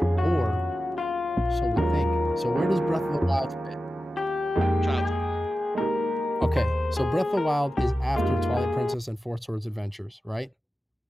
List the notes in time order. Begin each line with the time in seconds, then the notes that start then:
Already playing: D#2 F3 F#3 G#3 C#4 F4 F#4 G#4 F5
0.02 F2
0.18 F#4
0.98 F4
1.37 A#1
1.76 D#2 F#3 G#3 A#4
1.80 C#4 F4
2.55 D#2 F#3 G#3
2.60 C#4 F4
3.22 F2
4.17 G4
4.55 F2 G#3 A#3 D#4
4.61 G5
4.98 G#4
5.75 G#3 A#3 A#4
5.79 D#4 G4
6.42 D#2
6.57 C5
6.97 G#4
7.37 A#4
7.77 C2 G4
8.16 F2 G#3 A#3 F4
8.20 D#4 G4
8.57 G#4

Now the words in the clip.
Or so we think. So where does Breath of the Wild fit? Child timeline. Okay, so Breath of the Wild is after Twilight Princess and Four Swords Adventures, right?